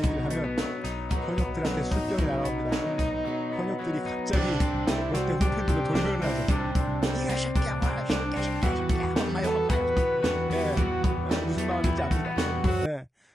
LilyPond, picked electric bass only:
\new Staff \with { instrumentName = "Picked electric bass" } { \clef bass \time 4/4 \key e \minor \tempo 4 = 112 b,,8 b,,8. r16 b,,8. r16 b,,8 b,,8 a,,8 | b,,8 b,,8. r16 b,,8 r2 | c,8 r16 c,16 c,8 c,8 c,8 c8 c,8 c,8 | c,8 r16 c,16 c,8 c,8 c,8 c8 c,8 c,8 |
e,8 r16 e,16 e,8 e,8 e,8 e8 e,8 e,8 | e,8 r16 e,16 e,8 e,8 e,8 e8 e,8 fis,8 | }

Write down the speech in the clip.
얘기를 하면, 현역들한테 술병이 날아옵니다. 음. 현역들이 갑자기 롯데 홈팬들로 돌변을 하죠. 음. 네가 새끼야, 와, 새끼야, 새끼야, 새끼야. 엄마욕, 엄마욕. 네. 예, 예, 무슨 마음인지 압니다. 음. 네.